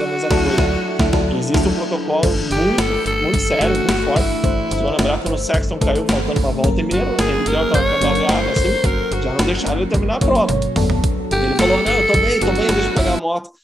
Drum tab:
CC |--x--------x----|x---------------|----------------|----------------|
HH |----------------|x-x-x-x-x-xxx-o-|x-x-x-x-x-xxx-o-|x-x-x-x-x-xxx-o-|
SD |--o-o--oo--o----|----o-------o---|----o-------o---|----o-------o---|
T1 |----------------|----------------|----------------|----------------|
T2 |----------------|----------------|----------------|----------------|
FT |----------------|----------------|----------------|----------------|
BD |--o-o--oo--o----|o-------o-----o-|o-------o-o---o-|o-------o-----o-|

CC |----------------|----------------|
HH |x-x-x-x-x-xxxxo-|x-x-x-x-x-xxx-o-|
SD |----o-----------|----o-------o---|
T1 |------------o---|----------------|
T2 |--------------o-|----------------|
FT |---------------o|----------------|
BD |o-------o-o-----|o-------o-----o-|